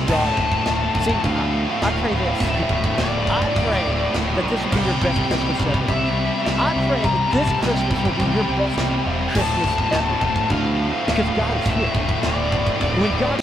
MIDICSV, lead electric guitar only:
0, 0, Header, 1, 2, 480
1, 0, Start_track
1, 0, Key_signature, -1, "minor"
1, 0, Tempo, 578592
1, 71, Time_signature, 4, 2, 24, 8
1, 11120, End_track
2, 0, Start_track
2, 0, Title_t, "Lead electric guitar"
2, 0, Program_c, 0, 29
2, 78, Note_on_c, 0, 81, 122
2, 1036, Note_on_c, 0, 77, 104
2, 1066, Note_off_c, 0, 81, 0
2, 1506, Note_off_c, 0, 77, 0
2, 1516, Note_on_c, 0, 77, 89
2, 1990, Note_off_c, 0, 77, 0
2, 1993, Note_on_c, 0, 76, 111
2, 2474, Note_off_c, 0, 76, 0
2, 2478, Note_on_c, 0, 74, 84
2, 3406, Note_off_c, 0, 74, 0
2, 3914, Note_on_c, 0, 79, 127
2, 4604, Note_off_c, 0, 79, 0
2, 4886, Note_on_c, 0, 76, 98
2, 5329, Note_off_c, 0, 76, 0
2, 5357, Note_on_c, 0, 76, 89
2, 5840, Note_on_c, 0, 82, 119
2, 5852, Note_off_c, 0, 76, 0
2, 6070, Note_off_c, 0, 82, 0
2, 6074, Note_on_c, 0, 81, 108
2, 6312, Note_off_c, 0, 81, 0
2, 6315, Note_on_c, 0, 79, 81
2, 7482, Note_off_c, 0, 79, 0
2, 7759, Note_on_c, 0, 81, 120
2, 8726, Note_on_c, 0, 77, 106
2, 8744, Note_off_c, 0, 81, 0
2, 9203, Note_off_c, 0, 77, 0
2, 9213, Note_on_c, 0, 77, 90
2, 9649, Note_off_c, 0, 77, 0
2, 9699, Note_on_c, 0, 76, 109
2, 10132, Note_off_c, 0, 76, 0
2, 10168, Note_on_c, 0, 74, 84
2, 11084, Note_off_c, 0, 74, 0
2, 11120, End_track
0, 0, End_of_file